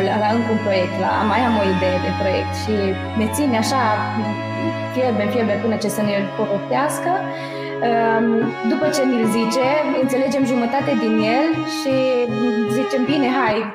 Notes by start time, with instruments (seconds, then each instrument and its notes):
Already playing: cello A2, viola C#4, violin E4 F#5
0.25 cello G#2, viola C#4, violin E4
0.30 violin E5
1.12 cello F#2, viola C#4, violin D#4 A5
1.91 violin G#5
2.66 viola C#4, violin D#4 F#5
3.04 violin E4
3.27 violin A5
3.41 cello G#2, viola C4, violin F#4
3.47 violin G#5
4.20 cello A2, viola C#4, violin E4
4.25 violin E5
5.01 cello G#2, viola C4, violin F#4 D#5
5.48 violin E5
5.60 violin D#5
5.70 violin C#5
5.81 violin D#5
5.87 cello C#3, viola C#4, violin E4 D#5
6.71 viola C#4, violin E4
6.77 violin C#5
7.56 viola G#4
8.42 cello C#3, viola F#4, violin C#5 G#5
8.82 cello C#3, violin C#5 G#5
9.23 cello C#3, viola E4, violin C#5 G#5
9.63 cello C#3, violin C#5 G#5
9.94 viola D#4
10.00 cello C#3, viola C#4, violin C#5 G#5
10.40 cello C#3, violin C#5 G#5
10.77 cello C3, viola D#4, violin D#5 G#5
11.17 cello C3, violin D#5 G#5
11.52 cello C3, violin D#5 G#5
11.89 cello C3, violin D#5 G#5
12.28 cello C3, viola G#4, violin D#5 G#5
12.67 cello C3, violin D#5 G#5
13.06 cello C#3, viola F#4, violin C#5 G#5
13.47 cello C#3, violin C#5 G#5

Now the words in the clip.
la încă un proiect, la, mai am o idee de proiect și ne ține așa fierbe în fierbe până ce să ne-l povestească. Ehm, după ce ne-l zice, înțelegem jumătate din el și zicem, bine, hai,